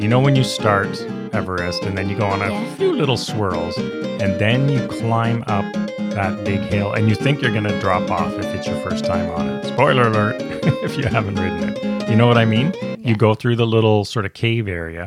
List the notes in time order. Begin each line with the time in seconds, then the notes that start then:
0.01 G3 C4 G#4
0.10 G#2 D#3 G3 C4 D#4 G#4 C5
0.24 D5
0.35 G#2 D#3 G3 C4 D#4 G#4 C5
0.57 G2 C#3 F3 A#3 F4 G4 A#4
0.83 G2 C#3 F3 A#3 F4 G4
0.99 F3 A#3 F4 G4
1.07 C3 G3 A#3 E4 G4 G#4
1.33 C3 G3 A#3 E4 G4
1.58 F3 C4 D#4 G#4 C5
1.81 F3 C4 D#4 G#4 A#4
1.95 C4 D#4 G4 G#4
2.05 F3 C4 D#4 G#4
2.21 G#4
2.30 F3 C4 D#4 G#4 A#4
2.45 C5
2.55 D3 F3 C4 D4 G#4
2.78 D3 F3 C4 D4 G#4
2.93 C4 D4 G#4
3.03 G2 D3 F3 B3 D4 G4
3.28 G2 D3 F3 B3 D4 G4
3.50 C3 G3 A#3 D#4 G4
3.54 C5
3.76 C3 G3 A#3 D#4 G4 A#4
3.91 A#3 D#4 G4
4.01 C3 G3 A#3 D#4 G4 C5
4.19 D5
4.25 C3 G3 A#3 D#4 G4
4.50 C3 G3 A#3 D#4 G4
4.54 C5
4.68 A#4
4.75 C3 G3 A#3 D#4 G4 D5
4.89 A#3 D#4 G4 C5
4.99 C3 G3 A#3 E4 G4
5.24 C3 G3 A#3 E4 G4
5.48 F3 G#3 D#4 F4 G#4 C5
5.73 F3 G#3 D#4 F4 C5 C#5
5.88 C5
5.98 F3 G#3 D#4 F4 C5
6.11 C#5
6.22 F3 G#3 D#4 F4 C5 D#5
6.37 D#4 F4 C5
6.46 A#2 F3 G#3 C#4 F4 A#4 C#5
6.70 A#2 F3 G#3 C#4 F4 A#4 C5
6.96 D#3 A#3 C#4 G4 A#4
7.09 G4
7.20 D#3 A#3 C#4 G4 A#4
7.33 C#4 G4 A#4
7.43 G#2 D#3 G3 C4 D#4 G#4
7.68 G#2 D#3 G3 C4 D#4 G#4 C#5
7.84 C5
7.93 G#2 D#3 G3 C4 D#4 G#4
8.07 C#5
8.17 G#2 D#3 G3 C4 D#4 G#4 D#5
8.30 G3 C4 D#4 G#4
8.42 D3 A3 C4 F#4 A4 D5
8.66 D3 A3 C4 F#4 A4 C5
8.90 D3 A3 C4 F#4 A4 E5
9.04 D5
9.13 D3 A3 C4 F#4 A4
9.27 C4 F#4 A4
9.36 C#3 G#3 C4 F4 G#4
9.62 C#3 G#3 C4 F4 G#4 C#5
9.78 C5
9.87 C#3 G#3 C4 F4 G#4
10.04 C#5
10.13 C#3 G#3 C4 F4 G#4 D#5
10.26 C4 F4 G#4
10.38 D#3 A#3 C#4 G4 A#4 C#5
10.62 D#3 A#3 C#4 G4 A#4 C5
10.86 D#3 A#3 C#4 G4 A#4
11.02 G4
11.10 D#3 A#3 C#4 G4 A#4
11.24 C#4 G4 A#4
11.35 G#3 C4 F4 G#4
11.58 G#3 C4 F4 G#4 C#5
11.76 C5
11.82 G#3 C4 F4 G#4
12.00 D#5
12.06 G#3 C4 F4 G#4
12.20 C4 F4 G#4
12.31 G2 C#3 F3 A#3 F4 G4 C#5
12.55 G2 C#3 F3 A#3 F4 G4
12.73 C5
12.81 C3 G3 A#3 E4 G4